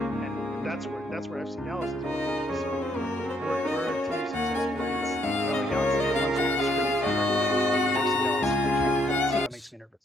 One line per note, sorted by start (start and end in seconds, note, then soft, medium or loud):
0.00 0.15 C#2 medium
0.00 0.11 A#3 medium
0.00 0.12 A#3 medium
0.00 0.15 C#4 soft
0.00 0.10 F4 soft
0.00 0.10 G#4 soft
0.00 0.13 G#4 medium
0.11 0.36 G#2 medium
0.11 0.60 A#3 medium
0.11 0.64 A#3 medium
0.11 1.32 G#4 medium
0.36 0.59 C#4 soft
0.36 0.59 F4 soft
0.36 0.59 G#4 soft
0.61 1.09 G#3 soft
0.61 1.10 G#3 medium
0.61 0.83 C#4 soft
0.61 0.83 F4 soft
0.61 0.84 G#4 medium
0.84 1.07 C#4 soft
0.84 1.07 F4 soft
0.84 1.07 G#4 soft
1.09 1.33 G#2 medium
1.33 1.55 C4 soft
1.33 1.55 D#4 soft
1.33 1.55 G#4 soft
1.58 1.80 C#2 medium
1.58 2.05 F4 medium
1.81 2.02 C#4 soft
1.81 1.89 F4 medium
1.81 2.02 F4 soft
1.81 2.03 G#4 soft
1.81 1.89 F5 medium
2.04 2.25 C#4 medium
2.04 2.51 D#4 medium
2.04 2.25 F4 medium
2.04 2.25 G#4 medium
2.04 2.52 A#4 medium
2.04 2.50 D#5 medium
2.26 2.47 C#4 soft
2.26 2.48 F4 soft
2.26 2.48 G#4 medium
2.49 2.72 F2 medium
2.49 2.80 C#4 medium
2.49 2.98 G#4 medium
2.49 2.83 C#5 medium
2.72 2.94 C#4 soft
2.72 2.93 F4 soft
2.72 2.94 G#4 medium
2.78 2.94 C4 medium
2.78 2.98 C5 medium
2.94 3.18 F#2 medium
2.94 3.24 A#3 medium
2.94 4.32 F#4 medium
2.94 3.27 A#4 medium
3.19 3.40 C#4 soft
3.19 3.40 A#4 medium
3.24 3.31 C4 medium
3.30 3.35 C5 medium
3.40 3.63 C#4 medium
3.40 3.63 A#4 medium
3.40 3.68 C#5 medium
3.64 3.86 C#4 medium
3.64 3.72 D#4 medium
3.64 3.86 A#4 medium
3.64 3.90 D#5 medium
3.86 3.94 C#4 medium
3.86 4.08 C#4 medium
3.86 4.08 A#4 medium
3.86 4.11 C#5 medium
4.10 4.31 C#4 medium
4.10 4.32 F4 medium
4.10 4.31 A#4 medium
4.10 4.19 F5 medium
4.32 4.56 D#2 medium
4.32 4.75 C#4 medium
4.32 4.77 A#4 medium
4.32 4.54 F#5 loud
4.55 4.76 C#4 medium
4.55 4.77 D#4 medium
4.55 4.77 A#4 medium
4.55 4.63 G#5 loud
4.77 4.99 C#4 medium
4.77 5.25 C#4 medium
4.77 4.99 D#4 medium
4.77 5.23 F#4 medium
4.77 4.99 A#4 medium
4.77 5.25 F#5 medium
5.01 5.22 C#4 medium
5.01 5.22 D#4 medium
5.01 5.23 A#4 medium
5.23 5.46 G#2 medium
5.23 5.70 C4 medium
5.23 5.70 G#4 medium
5.23 5.53 F5 loud
5.47 5.68 C4 medium
5.47 5.68 D#4 medium
5.47 5.68 G#4 medium
5.54 5.60 D#5 loud
5.69 5.92 C#2 medium
5.69 6.12 F4 medium
5.69 6.59 A#4 loud
5.69 6.01 C#5 loud
5.93 6.13 C#4 medium
5.93 6.13 F4 medium
5.93 6.13 G#4 medium
6.00 6.15 D#5 loud
6.13 6.35 C#4 medium
6.13 6.58 F4 medium
6.13 6.35 F4 medium
6.13 6.35 G#4 medium
6.13 6.23 F5 loud
6.35 6.58 C#4 medium
6.35 6.58 F4 medium
6.35 6.58 G#4 medium
6.35 6.60 F#5 loud
6.59 6.80 C#4 medium
6.59 7.05 F4 medium
6.59 6.80 F4 medium
6.59 7.05 G#4 loud
6.59 6.81 G#4 medium
6.59 7.04 F5 loud
6.83 7.03 C#4 medium
6.83 7.03 F4 medium
6.83 7.03 G#4 medium
7.03 7.27 G#2 loud
7.03 8.40 F#4 loud
7.03 8.40 F#4 medium
7.03 7.74 D#5 loud
7.28 7.48 C4 medium
7.28 7.48 F#4 medium
7.28 7.49 G#4 medium
7.50 7.71 C4 medium
7.50 7.71 F#4 medium
7.50 7.71 G#4 medium
7.73 7.94 C4 medium
7.73 7.94 F#4 medium
7.73 7.94 G#4 medium
7.73 7.97 F#5 loud
7.96 8.17 C4 medium
7.96 8.16 F#4 medium
7.96 8.17 G#4 medium
7.96 8.44 A#5 loud
8.19 8.39 C4 medium
8.19 8.39 F#4 medium
8.19 8.40 G#4 medium
8.41 8.63 C#2 loud
8.41 9.30 F4 medium
8.41 9.30 F4 loud
8.41 9.09 G#5 loud
8.64 8.84 C#4 medium
8.64 8.84 F4 medium
8.64 8.85 G#4 medium
8.85 9.06 C#4 medium
8.85 9.06 F4 medium
8.85 9.07 G#4 medium
9.09 9.29 C#4 medium
9.09 9.30 F4 medium
9.09 9.30 G#4 medium
9.09 9.32 F#5 loud
9.31 9.46 C#4 medium
9.31 9.46 F4 medium
9.31 9.46 G#4 loud
9.31 9.46 G#4 medium
9.31 9.46 F5 loud